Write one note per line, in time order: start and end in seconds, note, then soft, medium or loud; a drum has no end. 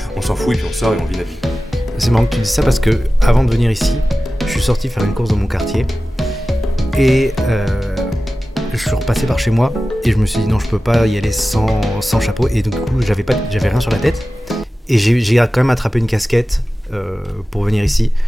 0.00 0.15 F#1 medium
0.00 0.50 C#3 medium
0.00 0.52 A3 medium
0.00 0.52 F#4 medium
0.10 0.20 B4 medium
0.24 0.48 F#1 medium
0.24 0.30 F#4 medium
0.24 0.31 B4 medium
0.39 0.51 A3 medium
0.39 0.51 C#4 medium
0.39 0.51 F#4 medium
0.39 0.49 A4 medium
0.39 0.52 A4 medium
0.54 0.89 E1 loud
0.54 kick loud
0.54 closed hi-hat medium
0.54 crash loud
0.83 0.96 E3 medium
0.83 0.96 G#3 medium
0.83 0.96 B3 medium
0.83 0.96 E4 medium
0.83 0.96 G#4 medium
0.83 0.94 E5 medium
0.83 closed hi-hat medium
0.99 1.34 F#1 medium
0.99 kick medium
0.99 high bongo medium
1.14 closed hi-hat medium
1.14 high bongo medium
1.43 1.55 E3 medium
1.43 1.55 G#3 medium
1.43 1.55 B3 medium
1.43 1.55 E4 medium
1.43 1.55 G#4 medium
1.43 1.53 C#5 medium
1.43 kick loud
1.43 snare loud
1.43 closed hi-hat medium
1.73 2.08 E1 loud
1.73 1.83 B4 medium
1.73 kick medium
1.73 closed hi-hat medium
1.88 high bongo medium
2.02 2.15 E3 medium
2.02 2.15 G#3 medium
2.02 2.15 B3 medium
2.02 2.15 E4 medium
2.02 2.15 G#4 medium
2.02 kick loud
2.02 closed hi-hat medium
2.17 2.41 F#1 loud
2.17 2.28 C#5 medium
2.17 cross-stick loud
2.32 2.42 B4 medium
2.32 snare loud
2.32 closed hi-hat medium
2.62 2.74 G#1 medium
2.62 2.74 E3 medium
2.62 2.74 G#3 medium
2.62 2.74 B3 medium
2.62 2.74 E4 medium
2.62 2.74 F#4 medium
2.62 2.72 C#5 medium
2.62 closed hi-hat medium
2.62 high bongo medium
2.62 low bongo medium
2.92 3.27 E1 loud
2.92 kick loud
2.92 closed hi-hat medium
3.21 3.33 E3 medium
3.21 3.33 G#3 medium
3.21 3.34 B3 medium
3.21 3.34 E4 medium
3.21 3.34 G#4 medium
3.21 3.32 B4 medium
3.21 closed hi-hat medium
3.36 3.71 E1 medium
3.36 kick medium
3.36 high bongo medium
3.51 closed hi-hat medium
3.51 high bongo medium
3.81 3.93 E3 medium
3.81 3.93 G#3 medium
3.81 3.93 B3 medium
3.81 3.93 E4 medium
3.81 3.93 G#4 medium
3.81 3.91 D#5 medium
3.81 snare loud
3.81 closed hi-hat medium
4.10 4.46 F#1 loud
4.10 4.21 C#5 medium
4.10 kick medium
4.10 closed hi-hat medium
4.26 high bongo medium
4.40 4.52 E3 medium
4.40 4.52 G#3 medium
4.40 4.52 B3 medium
4.40 4.53 E4 medium
4.40 4.53 B4 medium
4.40 snare loud
4.40 closed hi-hat medium
4.55 4.67 E1 medium
4.55 4.65 B4 medium
4.55 kick loud
4.55 cross-stick loud
4.70 closed hi-hat medium
4.99 5.12 E3 medium
4.99 5.12 G#3 medium
4.99 5.12 B3 medium
4.99 5.12 E4 medium
4.99 5.12 G#4 loud
4.99 closed hi-hat medium
4.99 high bongo medium
4.99 low bongo medium
5.30 5.64 C#2 loud
5.30 kick loud
5.30 closed hi-hat medium
5.59 5.71 E3 medium
5.59 5.71 G#3 medium
5.59 5.71 C#4 medium
5.59 5.71 E4 medium
5.59 5.72 G#4 medium
5.59 5.69 E5 medium
5.59 closed hi-hat medium
5.74 6.09 D#2 medium
5.74 kick medium
5.74 high bongo medium
5.89 closed hi-hat medium
5.89 high bongo medium
6.18 6.30 E3 medium
6.18 6.31 G#3 medium
6.18 6.31 C#4 medium
6.18 6.31 E4 medium
6.18 6.31 F#4 medium
6.18 6.29 D#5 medium
6.18 kick loud
6.18 snare loud
6.18 closed hi-hat medium
6.49 6.83 C#2 medium
6.49 6.59 C#5 medium
6.49 kick medium
6.49 closed hi-hat medium
6.63 high bongo medium
6.78 6.90 E3 medium
6.78 6.90 G#3 medium
6.78 6.90 C#4 medium
6.78 6.90 E4 medium
6.78 6.90 G#4 medium
6.78 kick loud
6.78 closed hi-hat medium
6.93 7.16 B1 loud
6.93 7.03 D#5 medium
6.93 cross-stick loud
7.08 7.18 C#5 medium
7.08 snare loud
7.08 closed hi-hat medium
7.37 7.49 C#2 loud
7.37 7.49 E3 medium
7.37 7.49 G#3 medium
7.37 7.50 C#4 medium
7.37 7.50 E4 medium
7.37 7.50 B4 medium
7.37 7.48 D#5 medium
7.37 closed hi-hat medium
7.37 high bongo medium
7.37 low bongo medium
7.67 8.02 F#1 loud
7.67 kick loud
7.67 closed hi-hat medium
7.82 closed hi-hat soft
7.97 8.09 F#3 medium
7.97 8.09 A3 medium
7.97 8.09 C#4 medium
7.97 8.09 F#4 medium
7.97 8.09 A4 medium
7.97 8.07 C#5 medium
7.97 closed hi-hat medium
8.12 8.47 F#1 medium
8.12 kick medium
8.12 high bongo medium
8.27 closed hi-hat medium
8.27 high bongo medium
8.42 closed hi-hat medium
8.56 8.68 F#3 medium
8.56 8.68 A3 medium
8.56 8.68 C#4 medium
8.56 8.68 F#4 medium
8.56 8.68 A4 medium
8.56 8.67 E5 medium
8.56 snare loud
8.56 closed hi-hat medium
8.86 9.21 G#1 loud
8.86 8.96 D#5 medium
8.86 kick medium
8.86 closed hi-hat medium
9.01 closed hi-hat medium
9.01 high bongo medium
9.15 9.27 F#3 medium
9.15 9.28 A3 medium
9.15 9.28 C#4 medium
9.15 9.28 F#4 medium
9.15 9.28 A4 medium
9.15 snare loud
9.15 closed hi-hat medium
9.31 9.42 F#1 medium
9.31 9.41 C#5 medium
9.31 kick medium
9.60 9.70 B4 medium
9.75 9.87 F#3 medium
9.75 9.87 A3 medium
9.75 9.87 C#4 medium
9.75 9.87 F#4 medium
9.75 9.87 A4 medium
9.90 10.00 A4 medium
10.05 10.40 E1 loud
10.05 kick loud
10.05 closed hi-hat medium
10.34 10.46 E3 medium
10.34 10.46 G#3 medium
10.34 10.46 B3 medium
10.34 10.47 E4 medium
10.34 10.47 G#4 medium
10.34 10.45 E5 medium
10.34 closed hi-hat medium
10.49 10.84 F#1 medium
10.49 kick medium
10.49 high bongo medium
10.64 closed hi-hat medium
10.64 high bongo medium
10.94 11.06 E3 medium
10.94 11.06 G#3 medium
10.94 11.06 B3 medium
10.94 11.06 E4 medium
10.94 11.06 G#4 medium
10.94 11.04 C#5 medium
10.94 kick loud
10.94 snare loud
10.94 closed hi-hat medium
11.23 11.58 E1 medium
11.23 11.34 B4 medium
11.23 kick medium
11.23 closed hi-hat medium
11.39 high bongo medium
11.53 11.65 E3 medium
11.53 11.65 G#3 medium
11.53 11.65 B3 medium
11.53 11.65 E4 medium
11.53 11.65 G#4 medium
11.53 kick loud
11.53 closed hi-hat medium
11.68 11.91 F#1 loud
11.68 11.78 C#5 medium
11.68 cross-stick loud
11.83 11.93 B4 medium
11.83 snare loud
11.83 closed hi-hat medium
12.12 12.24 G#1 medium
12.12 12.25 E3 medium
12.12 12.25 G#3 medium
12.12 12.25 B3 medium
12.12 12.25 E4 medium
12.12 12.25 G#4 medium
12.12 12.23 C#5 medium
12.12 closed hi-hat medium
12.12 high bongo medium
12.12 low bongo medium
12.42 12.77 E1 loud
12.42 kick loud
12.42 closed hi-hat medium
12.72 12.84 E3 medium
12.72 12.84 G#3 medium
12.72 12.84 B3 medium
12.72 12.84 E4 medium
12.72 12.84 G#4 medium
12.72 12.82 B4 medium
12.72 closed hi-hat medium
12.87 13.22 E1 medium
12.87 kick medium
12.87 high bongo medium
13.02 closed hi-hat medium
13.02 high bongo medium
13.31 13.43 E3 medium
13.31 13.43 G#3 medium
13.31 13.44 B3 medium
13.31 13.44 E4 medium
13.31 13.44 G#4 medium
13.31 13.42 D#5 medium
13.31 snare loud
13.31 closed hi-hat medium
13.61 13.96 F#1 loud
13.61 13.72 C#5 medium
13.61 kick medium
13.61 closed hi-hat medium
13.76 high bongo medium
13.91 14.03 E3 medium
13.91 14.03 G#3 medium
13.91 14.03 B3 medium
13.91 14.03 E4 medium
13.91 14.03 G#4 medium
13.91 snare loud
13.91 closed hi-hat medium
14.06 14.18 E1 loud
14.06 14.16 B4 medium
14.06 kick loud
14.06 cross-stick loud
14.21 closed hi-hat medium
14.50 14.62 E3 medium
14.50 14.62 G#3 medium
14.50 14.62 B3 medium
14.50 14.62 E4 medium
14.50 14.63 G#4 loud
14.50 closed hi-hat medium
14.50 high bongo medium
14.50 low bongo medium